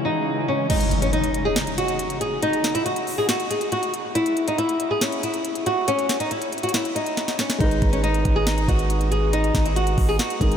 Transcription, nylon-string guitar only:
0, 0, Header, 1, 2, 480
1, 0, Start_track
1, 0, Key_signature, 5, "minor"
1, 0, Tempo, 431655
1, 777, Time_signature, 4, 2, 24, 8
1, 11752, End_track
2, 0, Start_track
2, 0, Title_t, "Nylon-string guitar"
2, 0, Program_c, 0, 24
2, 53, Note_on_c, 0, 63, 83
2, 506, Note_off_c, 0, 63, 0
2, 538, Note_on_c, 0, 61, 82
2, 760, Note_off_c, 0, 61, 0
2, 774, Note_on_c, 0, 63, 98
2, 1114, Note_off_c, 0, 63, 0
2, 1135, Note_on_c, 0, 61, 82
2, 1247, Note_off_c, 0, 61, 0
2, 1255, Note_on_c, 0, 63, 82
2, 1594, Note_off_c, 0, 63, 0
2, 1614, Note_on_c, 0, 68, 80
2, 1726, Note_off_c, 0, 68, 0
2, 1734, Note_on_c, 0, 63, 78
2, 1958, Note_off_c, 0, 63, 0
2, 1977, Note_on_c, 0, 66, 82
2, 2428, Note_off_c, 0, 66, 0
2, 2454, Note_on_c, 0, 68, 79
2, 2678, Note_off_c, 0, 68, 0
2, 2696, Note_on_c, 0, 63, 106
2, 3035, Note_off_c, 0, 63, 0
2, 3054, Note_on_c, 0, 64, 76
2, 3167, Note_off_c, 0, 64, 0
2, 3175, Note_on_c, 0, 66, 78
2, 3514, Note_off_c, 0, 66, 0
2, 3537, Note_on_c, 0, 68, 77
2, 3648, Note_off_c, 0, 68, 0
2, 3659, Note_on_c, 0, 66, 73
2, 3880, Note_off_c, 0, 66, 0
2, 3897, Note_on_c, 0, 68, 72
2, 4119, Note_off_c, 0, 68, 0
2, 4138, Note_on_c, 0, 66, 82
2, 4360, Note_off_c, 0, 66, 0
2, 4616, Note_on_c, 0, 64, 98
2, 4955, Note_off_c, 0, 64, 0
2, 4980, Note_on_c, 0, 63, 84
2, 5090, Note_off_c, 0, 63, 0
2, 5095, Note_on_c, 0, 64, 81
2, 5434, Note_off_c, 0, 64, 0
2, 5457, Note_on_c, 0, 68, 74
2, 5568, Note_off_c, 0, 68, 0
2, 5578, Note_on_c, 0, 61, 75
2, 5800, Note_off_c, 0, 61, 0
2, 5819, Note_on_c, 0, 64, 66
2, 6269, Note_off_c, 0, 64, 0
2, 6298, Note_on_c, 0, 66, 85
2, 6520, Note_off_c, 0, 66, 0
2, 6536, Note_on_c, 0, 61, 111
2, 6875, Note_off_c, 0, 61, 0
2, 6895, Note_on_c, 0, 63, 84
2, 7007, Note_off_c, 0, 63, 0
2, 7018, Note_on_c, 0, 64, 86
2, 7356, Note_off_c, 0, 64, 0
2, 7377, Note_on_c, 0, 66, 79
2, 7488, Note_off_c, 0, 66, 0
2, 7497, Note_on_c, 0, 64, 85
2, 7719, Note_off_c, 0, 64, 0
2, 7733, Note_on_c, 0, 63, 82
2, 8186, Note_off_c, 0, 63, 0
2, 8219, Note_on_c, 0, 61, 84
2, 8440, Note_off_c, 0, 61, 0
2, 8455, Note_on_c, 0, 63, 99
2, 8794, Note_off_c, 0, 63, 0
2, 8814, Note_on_c, 0, 61, 84
2, 8927, Note_off_c, 0, 61, 0
2, 8934, Note_on_c, 0, 63, 86
2, 9274, Note_off_c, 0, 63, 0
2, 9294, Note_on_c, 0, 68, 83
2, 9407, Note_off_c, 0, 68, 0
2, 9415, Note_on_c, 0, 63, 77
2, 9638, Note_off_c, 0, 63, 0
2, 9657, Note_on_c, 0, 66, 81
2, 10108, Note_off_c, 0, 66, 0
2, 10134, Note_on_c, 0, 68, 78
2, 10358, Note_off_c, 0, 68, 0
2, 10377, Note_on_c, 0, 63, 101
2, 10715, Note_off_c, 0, 63, 0
2, 10735, Note_on_c, 0, 64, 80
2, 10847, Note_off_c, 0, 64, 0
2, 10855, Note_on_c, 0, 66, 77
2, 11194, Note_off_c, 0, 66, 0
2, 11216, Note_on_c, 0, 68, 75
2, 11327, Note_off_c, 0, 68, 0
2, 11337, Note_on_c, 0, 66, 74
2, 11559, Note_off_c, 0, 66, 0
2, 11577, Note_on_c, 0, 68, 73
2, 11752, Note_off_c, 0, 68, 0
2, 11752, End_track
0, 0, End_of_file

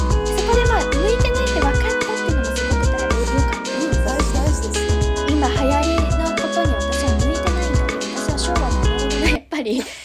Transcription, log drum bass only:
0, 0, Header, 1, 2, 480
1, 0, Start_track
1, 0, Key_signature, 4, "minor"
1, 0, Tempo, 545455
1, 91, Time_signature, 4, 2, 24, 8
1, 8232, End_track
2, 0, Start_track
2, 0, Title_t, "Log drum bass"
2, 0, Program_c, 0, 39
2, 91, Note_on_c, 0, 32, 117
2, 420, Note_off_c, 0, 32, 0
2, 462, Note_on_c, 0, 32, 102
2, 770, Note_off_c, 0, 32, 0
2, 810, Note_on_c, 0, 32, 89
2, 1023, Note_off_c, 0, 32, 0
2, 1052, Note_on_c, 0, 30, 102
2, 1168, Note_off_c, 0, 30, 0
2, 1182, Note_on_c, 0, 35, 97
2, 1395, Note_off_c, 0, 35, 0
2, 1423, Note_on_c, 0, 32, 94
2, 1519, Note_off_c, 0, 32, 0
2, 2013, Note_on_c, 0, 36, 100
2, 2341, Note_off_c, 0, 36, 0
2, 2383, Note_on_c, 0, 36, 103
2, 2691, Note_off_c, 0, 36, 0
2, 2730, Note_on_c, 0, 34, 96
2, 2943, Note_off_c, 0, 34, 0
2, 3453, Note_on_c, 0, 34, 93
2, 3665, Note_off_c, 0, 34, 0
2, 3690, Note_on_c, 0, 32, 104
2, 3807, Note_off_c, 0, 32, 0
2, 3822, Note_on_c, 0, 34, 85
2, 3918, Note_off_c, 0, 34, 0
2, 3930, Note_on_c, 0, 37, 109
2, 4260, Note_off_c, 0, 37, 0
2, 4302, Note_on_c, 0, 37, 100
2, 4611, Note_off_c, 0, 37, 0
2, 4651, Note_on_c, 0, 37, 100
2, 4863, Note_off_c, 0, 37, 0
2, 4889, Note_on_c, 0, 35, 104
2, 5007, Note_off_c, 0, 35, 0
2, 5021, Note_on_c, 0, 37, 87
2, 5234, Note_off_c, 0, 37, 0
2, 5261, Note_on_c, 0, 35, 92
2, 5358, Note_off_c, 0, 35, 0
2, 5850, Note_on_c, 0, 37, 117
2, 6180, Note_off_c, 0, 37, 0
2, 6222, Note_on_c, 0, 37, 99
2, 6531, Note_off_c, 0, 37, 0
2, 6570, Note_on_c, 0, 35, 97
2, 6783, Note_off_c, 0, 35, 0
2, 7291, Note_on_c, 0, 35, 97
2, 7504, Note_off_c, 0, 35, 0
2, 7531, Note_on_c, 0, 32, 100
2, 7648, Note_off_c, 0, 32, 0
2, 7661, Note_on_c, 0, 35, 87
2, 7758, Note_off_c, 0, 35, 0
2, 7771, Note_on_c, 0, 32, 115
2, 8100, Note_off_c, 0, 32, 0
2, 8142, Note_on_c, 0, 32, 105
2, 8232, Note_off_c, 0, 32, 0
2, 8232, End_track
0, 0, End_of_file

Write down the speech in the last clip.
そこでまあ向いてないって分かったっていうのもすごく大良かったんうんですけど、ね大事大事ですよ。今流行りのことに私は向いてないんだと、うん私は昭和のアナログなやっぱり